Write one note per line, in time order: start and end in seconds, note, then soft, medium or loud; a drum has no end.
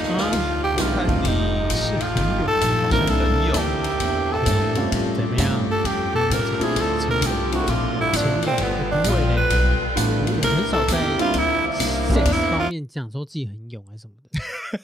0.00 0.31 D#2 medium
0.00 0.18 F3 medium
0.00 0.18 A3 medium
0.00 0.18 D#4 medium
0.00 0.21 D#4 medium
0.00 3.05 D#4 medium
0.00 0.19 G4 medium
0.00 3.05 G4 medium
0.00 3.05 A4 medium
0.00 1.23 F5 medium
0.00 snare soft
0.18 0.63 F4 loud
0.18 snare soft
0.31 0.77 D2 medium
0.31 0.63 F3 soft
0.31 0.64 A3 soft
0.31 0.64 D#4 soft
0.31 0.64 G4 soft
0.31 kick soft
0.31 ride medium
0.64 0.83 G4 loud
0.77 0.93 C2 medium
0.77 1.09 F3 medium
0.77 1.05 F#3 medium
0.77 1.05 G#3 medium
0.77 1.10 A3 medium
0.77 1.05 B3 medium
0.77 1.05 D4 medium
0.77 1.10 D#4 medium
0.77 1.06 E4 medium
0.77 1.10 G4 medium
0.77 kick soft
0.77 snare soft
0.77 hi-hat pedal medium
0.77 ride medium
0.82 1.29 F4 medium
0.93 1.07 A1 medium
1.06 1.23 F1 medium
1.06 1.47 G3 medium
1.06 1.47 A3 medium
1.06 1.48 C4 medium
1.06 1.48 D#4 medium
1.06 1.48 F4 medium
1.06 kick medium
1.06 ride soft
1.23 1.69 F1 medium
1.23 1.55 F3 soft
1.23 1.56 A3 soft
1.23 1.56 D#4 medium
1.23 1.56 G4 medium
1.23 3.06 G5 medium
1.23 kick soft
1.23 ride medium
1.27 2.02 D#4 medium
1.69 2.14 A1 medium
1.69 2.01 F3 medium
1.69 2.01 A3 medium
1.69 2.02 D#4 medium
1.69 2.02 G4 medium
1.69 kick soft
1.69 hi-hat pedal medium
1.69 ride medium
2.00 2.47 F4 loud
2.00 ride medium
2.14 2.44 G1 medium
2.14 2.47 F3 soft
2.14 2.48 A3 soft
2.14 2.48 D#4 medium
2.14 2.48 G4 medium
2.14 kick soft
2.14 ride medium
2.46 2.90 A4 loud
2.46 muted upright bass stroke soft
2.61 3.06 A#1 medium
2.61 2.94 F3 medium
2.61 2.94 A3 medium
2.61 2.95 D#4 medium
2.61 2.95 G4 medium
2.61 kick soft
2.61 hi-hat pedal medium
2.61 ride medium
2.91 3.50 G3 medium
2.91 3.50 A#3 medium
2.91 3.51 C4 medium
2.91 3.51 D4 medium
2.91 3.51 E4 medium
2.91 3.11 A#4 loud
2.91 kick medium
2.91 ride soft
3.07 3.52 C2 medium
3.07 3.39 C3 soft
3.07 3.40 E3 soft
3.07 4.90 A#3 medium
3.07 3.40 A#3 soft
3.07 4.90 D4 medium
3.07 3.41 D4 soft
3.07 3.59 A4 loud
3.07 4.91 C5 medium
3.07 4.90 E5 medium
3.07 kick soft
3.07 ride medium
3.53 3.98 D2 medium
3.53 3.85 C3 medium
3.53 3.85 E3 medium
3.53 3.86 A#3 medium
3.53 3.86 D4 medium
3.53 kick soft
3.53 hi-hat pedal medium
3.53 ride medium
3.57 4.34 G4 medium
3.84 ride medium
4.00 4.44 E2 medium
4.00 4.32 C3 soft
4.00 4.32 E3 soft
4.00 4.33 A#3 soft
4.00 4.33 D4 soft
4.00 kick soft
4.00 ride medium
4.32 4.93 A4 loud
4.46 4.90 G2 medium
4.46 4.78 C3 medium
4.46 4.78 E3 medium
4.46 4.78 A#3 medium
4.46 4.79 D4 medium
4.46 kick soft
4.46 hi-hat pedal medium
4.46 ride medium
4.75 5.34 G3 medium
4.75 5.35 A3 medium
4.75 5.35 C4 medium
4.75 5.35 C#4 medium
4.75 5.35 F4 medium
4.75 ride soft
4.92 5.36 A2 medium
4.92 5.23 A2 medium
4.92 5.24 G3 medium
4.92 5.24 C#4 medium
4.92 5.25 F4 medium
4.92 6.75 G4 medium
4.92 10.40 A4 medium
4.92 kick soft
4.92 ride medium
5.37 5.82 G2 loud
5.37 5.70 A2 medium
5.37 5.64 G3 medium
5.37 5.70 G3 medium
5.37 5.65 A3 medium
5.37 5.65 C4 medium
5.37 5.65 C#4 medium
5.37 5.70 C#4 medium
5.37 5.70 F4 medium
5.37 5.66 F4 medium
5.37 kick soft
5.37 hi-hat pedal medium
5.37 ride medium
5.71 5.88 A4 loud
5.83 6.28 F2 medium
5.83 6.15 A2 soft
5.83 6.15 G3 soft
5.83 6.16 C#4 soft
5.83 6.16 F4 soft
5.83 6.15 G4 medium
5.83 kick soft
5.83 ride medium
6.15 6.35 A4 loud
6.30 6.58 A2 medium
6.30 6.62 A2 medium
6.30 6.62 G3 medium
6.30 6.62 C#4 medium
6.30 6.62 F4 medium
6.30 6.64 A#4 loud
6.30 kick soft
6.30 hi-hat pedal medium
6.30 ride medium
6.59 7.18 F3 medium
6.59 7.18 A3 medium
6.59 7.18 C4 medium
6.59 7.19 D4 medium
6.59 7.19 E4 medium
6.59 6.83 G#4 loud
6.59 muted upright bass stroke soft
6.59 ride medium
6.75 7.20 D2 medium
6.75 7.08 D3 soft
6.75 7.08 A3 soft
6.75 8.40 D4 medium
6.75 8.40 C5 medium
6.75 kick soft
6.75 ride medium
6.79 7.09 C4 medium
6.79 7.09 F4 medium
6.79 7.08 A4 loud
7.11 7.27 A#4 loud
7.21 7.66 C2 medium
7.21 7.53 D3 medium
7.21 7.54 A3 medium
7.21 7.54 C4 medium
7.21 7.54 F4 medium
7.21 kick soft
7.21 hi-hat pedal medium
7.21 ride medium
7.26 7.56 G4 loud
7.51 8.10 F3 medium
7.51 8.10 A3 medium
7.51 8.10 C4 medium
7.51 8.11 D4 medium
7.51 8.11 E4 medium
7.51 7.72 F#4 loud
7.51 ride medium
7.67 8.12 A#1 medium
7.67 7.99 D3 soft
7.67 7.99 A3 soft
7.67 7.99 C4 soft
7.67 8.00 F4 medium
7.67 7.99 F4 medium
7.67 kick soft
7.67 ride medium
8.01 8.18 E4 loud
8.13 8.41 A1 medium
8.13 8.45 D3 medium
8.13 8.45 A3 medium
8.13 8.45 C4 medium
8.13 8.45 D4 medium
8.13 8.46 F4 medium
8.13 kick soft
8.13 hi-hat pedal medium
8.13 ride medium
8.42 muted upright bass stroke soft
8.42 ride soft
8.46 8.64 C4 loud
8.57 9.03 G1 medium
8.57 8.91 G3 soft
8.57 8.91 B3 medium
8.57 10.40 F4 medium
8.57 10.40 B4 medium
8.57 10.40 G5 medium
8.57 kick soft
8.57 ride medium
8.62 8.91 B3 loud
8.62 8.92 F4 medium
8.62 8.92 A4 soft
8.91 9.11 D4 loud
9.04 9.49 A#1 medium
9.04 9.37 G3 medium
9.04 9.37 B3 medium
9.04 9.38 F4 medium
9.04 kick soft
9.04 hi-hat pedal medium
9.04 ride medium
9.08 9.36 F4 medium
9.08 9.38 A4 medium
9.37 9.79 B4 loud
9.50 9.78 B1 medium
9.50 9.83 G3 soft
9.50 9.83 B3 soft
9.50 9.84 F4 soft
9.50 kick soft
9.50 ride medium
9.54 9.84 A4 medium
9.96 10.41 A1 loud
9.96 10.42 G3 medium
9.96 10.28 G3 medium
9.96 10.42 A3 medium
9.96 10.42 B3 medium
9.96 10.28 B3 medium
9.96 10.43 D4 medium
9.96 10.43 F4 medium
9.96 10.29 F4 medium
9.96 10.29 A4 medium
9.96 kick soft
9.96 hi-hat pedal medium
9.96 ride medium
10.27 ride soft
10.42 10.87 C2 medium
10.42 10.74 C3 soft
10.42 10.74 A#3 soft
10.42 12.71 D4 medium
10.42 10.75 D4 soft
10.42 10.75 E4 medium
10.42 12.71 A#4 medium
10.42 10.71 A#4 loud
10.42 12.71 C5 medium
10.42 12.71 E5 medium
10.42 kick soft
10.42 ride medium
10.73 10.94 A4 loud
10.88 11.16 E2 loud
10.88 11.20 C3 medium
10.88 11.21 A#3 medium
10.88 11.20 D4 medium
10.88 11.21 E4 medium
10.88 kick soft
10.88 hi-hat pedal medium
10.88 ride medium
10.93 11.20 G4 loud
11.17 11.32 G3 medium
11.17 11.33 A#3 medium
11.17 11.33 C4 medium
11.17 11.33 D4 medium
11.17 11.34 E4 medium
11.17 11.40 F4 loud
11.17 muted upright bass stroke soft
11.17 ride soft
11.34 11.79 D2 medium
11.34 11.65 C3 soft
11.34 11.66 A#3 soft
11.34 11.66 D4 soft
11.34 11.67 E4 medium
11.34 kick soft
11.34 ride medium
11.38 11.66 E4 loud
11.68 11.84 G3 medium
11.79 12.24 C2 loud
11.79 12.11 C3 medium
11.79 12.12 A#3 medium
11.79 12.12 D4 medium
11.79 12.12 E4 medium
11.79 kick soft
11.79 hi-hat pedal medium
11.79 ride medium
11.85 12.17 A#3 medium
12.10 12.24 G3 medium
12.10 12.24 A#3 medium
12.10 12.25 C4 medium
12.10 12.25 D4 medium
12.10 12.25 G4 medium
12.10 kick medium
12.10 ride medium
12.15 12.34 D4 loud
12.25 12.70 E2 medium
12.25 12.57 C3 medium
12.25 12.58 A#3 soft
12.25 12.58 D4 medium
12.25 12.58 E4 medium
12.25 kick soft
12.25 ride medium
12.33 12.59 E4 loud
12.60 12.71 F4 loud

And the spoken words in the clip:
啊，我看你是很勇吗？好像很勇哦，阿金。怎么样？你有没有常陈勇陈勇的？陈勇哦，哎，不会嘞，我我我很少在 sex 方面讲说自己很勇还是什么的，